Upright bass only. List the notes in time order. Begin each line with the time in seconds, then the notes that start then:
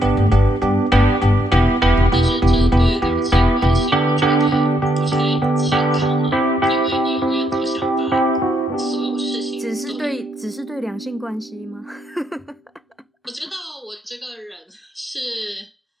0.02 G1
0.17 G1
0.32 G1
0.62 G2
0.92 G1
1.22 G1
1.52 E1
1.82 E1
1.97 E1
2.12 E1
2.42 E1
2.57 E1
2.72 E1
3.02 E2
3.32 E1
3.62 E1